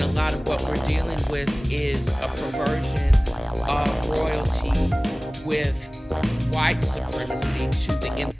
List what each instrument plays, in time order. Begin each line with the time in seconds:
Already playing: analog synth pad C3 A#3 F4
0.00 fingered electric bass F2, tonewheel organ C4 D#4 G4 A#4
0.16 tonewheel organ C4 D#4 G4 A#4, kick, tambourine
0.29 closed hi-hat, tambourine
0.46 wobble bass C2, tonewheel organ C4 D#4 G4 A#4, closed hi-hat
0.58 closed hi-hat, tambourine
0.75 snare, closed hi-hat, tambourine
0.88 kick, closed hi-hat, tambourine
1.04 tambourine
1.18 kick, open hi-hat, tambourine
1.35 tambourine
1.47 snare, closed hi-hat, tambourine
1.64 fingered electric bass C2, closed hi-hat, tambourine
1.77 closed hi-hat, tambourine
1.94 snare, closed hi-hat, tambourine
2.07 wobble bass C2, analog synth pad C4 D#4, kick, closed hi-hat, crash, tambourine
2.36 tonewheel organ C4 D#4 G4 A#4, open hi-hat, tambourine
2.53 tonewheel organ C4 D#4 G4 A#4, synth pluck F5, tambourine
2.65 fingered electric bass C2, synth pluck F5, snare, closed hi-hat, tambourine
2.83 tonewheel organ C4 D#4 G4 A#4, closed hi-hat
2.96 synth pluck G5, kick, closed hi-hat, tambourine
3.13 synth pluck G5, kick, snare, closed hi-hat, tambourine
3.25 wobble bass A#1, closed hi-hat, tambourine
3.42 tambourine
3.55 tambourine
3.72 wobble bass D#2, tambourine
3.84 wobble bass A#1, snare, closed hi-hat, tambourine
4.03 closed hi-hat
4.15 tonewheel organ C4 D#4 G4 A#4, closed hi-hat, tambourine
4.32 closed hi-hat, tambourine
4.45 kick, closed hi-hat, tambourine
4.74 fingered electric bass F2, tonewheel organ C4 D#4 G4 A#4, open hi-hat, tambourine
4.91 tonewheel organ C4 D#4 G4 A#4, synth pluck F5, kick, tambourine
5.04 snare, closed hi-hat, tambourine
5.21 tonewheel organ C4 D#4 G4 A#4, closed hi-hat
5.34 closed hi-hat, tambourine
5.51 snare, closed hi-hat, tambourine
5.64 kick, closed hi-hat, tambourine
5.80 tambourine
5.93 tambourine
6.09 wobble bass D#2, tambourine
6.23 fingered electric bass A#1, snare, closed hi-hat, tambourine
6.40 closed hi-hat
6.52 closed hi-hat, tambourine
6.69 snare, closed hi-hat, tambourine
6.82 wobble bass C2, kick, closed hi-hat, tambourine
7.11 tonewheel organ C4 D#4 G4 A#4, open hi-hat, tambourine
7.15 open hi-hat
7.18 open hi-hat
7.21 open hi-hat
7.23 open hi-hat
7.27 tonewheel organ C4 D#4 G4 A#4, synth pluck F5, open hi-hat, tambourine
7.42 fingered electric bass C2, synth pluck F5, snare, closed hi-hat, tambourine
7.59 tonewheel organ C4 D#4 G4 A#4, closed hi-hat
7.72 kick, closed hi-hat, tambourine
7.88 synth pluck D#5, kick, snare, closed hi-hat, tambourine
8.01 wobble bass A#1, synth pluck D#5, closed hi-hat, tambourine
8.18 tambourine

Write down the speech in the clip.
a lot of what we're dealing with is a perversion of royalty with white supremacy to the nth